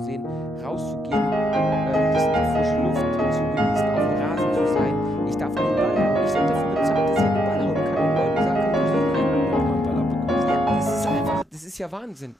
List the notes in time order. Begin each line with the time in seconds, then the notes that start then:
Already playing: A#2 G5
0.24 D#3 A#3 D#4
0.70 D#3 A#3 D#4
1.12 G#1 G#2 G#4 F5
1.32 G4 D#5
1.53 D#3 C4 D#4 C5 G5
1.72 C5 G#5
1.94 D#3 C4 D#4 G#4 D#5
2.15 A#4 G5
2.34 D#1 D#2 G#4 F5
2.55 G#4 D#5
2.77 D#3 C4 D#4
2.96 F4 C#5
3.19 D#3 C4 D#4 G#4 D#5
3.57 G#1 G#2 G#4 F5
3.76 G4 D#5
3.96 F3 A#3 D4 F4 D5
4.37 F3 A#3 D4 D#4 C5
4.56 D4 A#4
4.76 G#1 G#2 D4 G#4
5.17 F3 A#3 D4
5.57 F3 A#3 D4 D#4 C5
5.77 F4 D5
5.96 G1 G2 G4 D#5
6.15 F4 C#5
6.35 D#3 A#3 C#4 A#4 F5
6.55 A#4 G5
6.76 D#3 A#3 C#4 G4 D#5
6.96 A#4 G5
7.16 G1 G2 G#4 F5
7.35 G4 D#5
7.58 D#3 A#3 C#4
7.75 F4 C#5
7.96 D#3 A#3 C#4 G4 D#5
8.16 A#4 G5
8.36 G#1 G#2 G#4 F5
8.55 G4 D#5
8.74 D#3 G#3 C4 F4 C#5
8.94 C#4 A#4
9.14 D#3 G#3 C4 D#4 C5
9.33 C#4 A#4
9.53 D#1 D#2 C4 G#4
9.92 D#3 G#3 C4
10.29 D#3 G#3 C4 F4 C#5
10.48 G#4 F5
10.67 G#1 G#2 C#5 G#5
10.86 G#4 E5
11.07 E3 G#3 C#4 C#5 G#5
11.27 C#5 A#5